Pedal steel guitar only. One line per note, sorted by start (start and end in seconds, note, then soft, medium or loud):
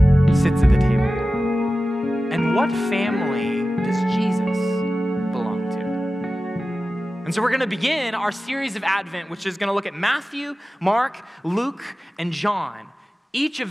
0.63 0.98 F#4 medium
0.98 2.42 G#4 medium
2.38 2.74 A#4 medium
2.73 3.07 F#4 medium
3.07 3.78 G#4 medium
3.78 4.49 A4 medium
4.47 5.13 C#5 medium
6.24 6.58 F#4 medium
6.59 8.01 G#4 medium
7.98 8.51 A#4 medium
8.51 8.67 G#4 medium
8.67 9.02 G#4 medium
9.01 11.41 C#5 medium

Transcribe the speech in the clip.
sits at the table? And what family does Jesus belong to? And so we're going to begin our series of Advent, which is going to look at Matthew, Mark, Luke, and John, each of